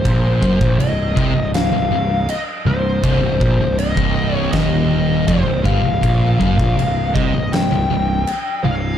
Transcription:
Already playing: lead electric guitar C5
0.04 picked electric bass A#1, distorted electric guitar A#2, kick, crash
0.42 picked electric bass F#1, distorted electric guitar F#2, kick
0.60 picked electric bass A#1, distorted electric guitar A#2, kick
0.79 picked electric bass C1, distorted electric guitar C2, lead electric guitar D#5, crash
1.16 picked electric bass C2, distorted electric guitar C3, kick
1.34 picked electric bass C1, distorted electric guitar C2
1.54 lead electric guitar F5, snare, crash
1.72 picked electric bass C1, distorted electric guitar C2
1.91 picked electric bass C1, distorted electric guitar C2
2.29 lead electric guitar D#5, crash
2.66 picked electric bass C1, distorted electric guitar C2, lead electric guitar C5
3.03 picked electric bass C1, distorted electric guitar C2, kick, crash
3.22 picked electric bass C1, distorted electric guitar C2
3.41 picked electric bass A#1, distorted electric guitar A#2, kick
3.59 picked electric bass C1, distorted electric guitar C2
3.78 lead electric guitar D#5, crash
3.97 picked electric bass C1, distorted electric guitar C2, kick
4.36 lead electric guitar C#5
4.53 picked electric bass D#1, distorted electric guitar D#2, lead electric guitar D#5, kick, snare, crash
5.27 picked electric bass F1, distorted electric guitar F2, lead electric guitar C5, kick, crash
5.46 picked electric bass C1, distorted electric guitar C2
5.64 picked electric bass G1, distorted electric guitar G2, lead electric guitar F5, kick
5.83 picked electric bass C1, distorted electric guitar C2
6.02 picked electric bass A#1, distorted electric guitar A#2, kick, crash
6.40 picked electric bass F#1, distorted electric guitar F#2, kick
6.58 picked electric bass A#1, distorted electric guitar A#2, kick
6.77 picked electric bass C1, distorted electric guitar C2, crash
7.14 picked electric bass C2, distorted electric guitar C3, lead electric guitar D#5, kick
7.33 picked electric bass C1, distorted electric guitar C2
7.52 lead electric guitar G5, snare, crash
7.71 picked electric bass C1, distorted electric guitar C2
7.89 picked electric bass C1, distorted electric guitar C2
8.27 crash
8.64 picked electric bass C1, distorted electric guitar C2, lead electric guitar F5

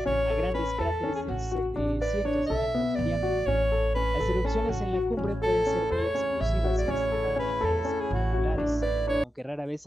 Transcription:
0.06 upright bass A1, grand piano C#4, soprano saxophone C#5
0.30 grand piano A4
0.54 grand piano C#4, soprano saxophone B4
0.79 upright bass E2, grand piano A4, soprano saxophone A4
1.03 grand piano C#4
1.15 soprano saxophone G#4
1.28 upright bass A1, soprano saxophone F#4
1.52 grand piano F#4
1.76 upright bass A1, grand piano D4
2.01 grand piano B4, soprano saxophone D5
2.25 grand piano D4, soprano saxophone C#5
2.46 upright bass B1, grand piano A4, soprano saxophone E5
2.74 grand piano B3
2.95 upright bass A1, soprano saxophone D5
3.23 grand piano F#4
3.46 upright bass A1, grand piano C#4, soprano saxophone C#5
3.72 grand piano A4
3.95 grand piano C#4, soprano saxophone B4
4.20 upright bass A1, grand piano A4
4.44 grand piano C#4, soprano saxophone A4
4.69 upright bass A1, soprano saxophone F#4
4.93 grand piano F#4
5.17 upright bass A1, woodwind section C#3 A3 E4, grand piano C#4
5.42 grand piano A4, soprano saxophone A4
5.66 grand piano C#4
5.91 upright bass E2, grand piano A4, soprano saxophone C#5
6.15 grand piano C#4
6.41 upright bass A1, soprano saxophone E5
6.64 grand piano F#4
6.78 soprano saxophone D5
6.88 upright bass A1, grand piano C#4, soprano saxophone C#5
7.12 grand piano A4
7.36 grand piano C#4, soprano saxophone B4
7.61 upright bass E2, grand piano A4, soprano saxophone A4
7.85 grand piano C#4
8.01 soprano saxophone G#4
8.11 upright bass A1, soprano saxophone F#4
8.33 grand piano F#4
8.58 upright bass A1, woodwind section D3, grand piano D4
8.82 grand piano B4, soprano saxophone D5
9.07 grand piano D4, soprano saxophone C#5

